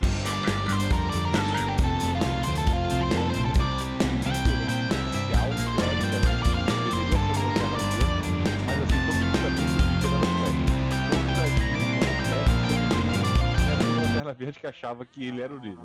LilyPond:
<<
  \new Staff \with { instrumentName = "Lead electric guitar" } { \time 4/4 \key g \dorian \tempo 4 = 135 r8 d''4 c''8 \tuplet 3/2 { bes'8 d''8 bes'8 a'8 bes'8 g'8 } | \tuplet 3/2 { a'4 f'8~ f'8 c''8 a'8 f'4 c''8 a'8 c''8 a'8 } | d''8 r4 g''4 g''8 e''8 e''8 | \tuplet 3/2 { g''8 f''8 c''8 } d''8 g''8 \tuplet 3/2 { f''8 d''8 f''8 } d''8 c''8 |
a'8 bes'8 \tuplet 3/2 { c''8 d''4~ } d''8 r8 g''8 bes''8 | \tuplet 3/2 { a''4 f''8 } g''8 f''4 c''4 r8 | r8 g''8 \tuplet 3/2 { e''8 g''8 c'''8 bes''8 d'''8 c'''8 bes''8 g''8 e''8 } | \tuplet 3/2 { f''8 g''8 f''8 c''8 f''8 d''8 f''8 g''8 f''8 d''8 g''4 } | }
  \new Staff \with { instrumentName = "Clean electric guitar" } { \time 4/4 \key g \dorian r8 bes8 g8 d'8 a'8 d'8 bes8 d'8 | f,8 a8 f8 c'8 f'8 c'8 a8 c'8 | c8 g8 e8 c'8 e'8 c'8 g8 c'8 | bes,8 bes8 d8 c'8 f'8 c'8 bes8 c'8 |
g,8 bes8 g8 d'8 a'8 d'8 bes8 d'8 | f,8 a8 f8 c'8 f'8 c'8 a8 c'8 | c8 g8 e8 c'8 e'8 c'8 g8 c'8 | bes,8 bes8 d8 c'8 f'8 c'8 bes8 c'8 | }
  \new Staff \with { instrumentName = "Distorted electric guitar" } { \clef bass \time 4/4 \key g \dorian r1 | r1 | r1 | r1 |
<g, d g bes d' g'>1 | <f, c f a c' f'>1 | <c g c' e'>1 | <bes, d f bes d'>1 | }
  \new Staff \with { instrumentName = "Distorted electric guitar" } { \clef bass \time 4/4 \key g \dorian <g, d g>4. <g, d g>4. <g, d g>4 | <f, c f>4. <f, c f>4. <f, c f>4 | <c g c'>4. <c g c'>4. <c g c'>4 | <bes, f bes>4. <bes, f bes>4. <bes, f bes>4 |
<g, d g>4. <g, d g>4. <g, d g>4 | <f, c f>4. <f, c f>4. <f, c f>4 | <c g c'>4. <c g c'>4. <c g c'>4 | <bes, f bes>4. <bes, f bes>4. <bes, f bes>4 | }
  \new Staff \with { instrumentName = "Picked electric bass" } { \clef bass \time 4/4 \key g \dorian g,,4 g,,8 g,,8 f,8 f,8 g,,8 g,,8 | f,,8 f,,8 c,8 d,8 f,,8 c,8 f,8 bes,,8 | c,4 c,8 c,8 bes,8 bes,8 c,8 g,8 | bes,,8 bes,,8 f,,8 g,8 bes,,8 f,8 bes,8 f,,8 |
g,,4 g,,8 g,,8 f,8 f,8 g,,8 e,,8 | f,,8 f,,8 c,8 d,8 f,,8 c,8 f,8 d,8 | c,4 c,8 c,8 bes,8 bes,8 c,8 a,,8 | bes,,8 bes,,8 f,,8 g,8 bes,,8 f,8 bes,8 g,,8 | }
  \new DrumStaff \with { instrumentName = "Drums" } \drummode { \time 4/4 <cymc bd>8 hh8 <hh sn>8 hh16 hh16 <hh bd>8 hh8 <hh sn>16 sn16 hh8 | <hh bd>8 hh8 <hh sn>8 hh16 hh16 <hh bd>8 hh8 <hh sn>8 hh8 | <hh bd>8 hh8 <hh sn>8 hh16 hh16 <hh bd>8 hh8 <hh sn>8 hh8 | <hh bd>8 hh8 <hh sn>8 hh16 hh16 <hh bd>8 <hh bd>8 <hh sn>8 hh8 |
<hh bd>8 hh8 <hh sn>8 hh16 hh16 <hh bd>8 hh8 <hh sn>16 sn16 hh8 | <hh bd>8 hh8 <hh sn>8 hh16 hh16 <hh bd>8 hh8 <hh sn>16 sn16 hh8 | <hh bd>8 hh8 <hh sn>8 hh16 hh16 <hh bd>8 hh8 <hh sn>8 hh8 | <hh bd>8 hh8 <hh sn>8 hh16 hh16 <hh bd>8 <hh bd>8 <hh sn>8 hh8 | }
>>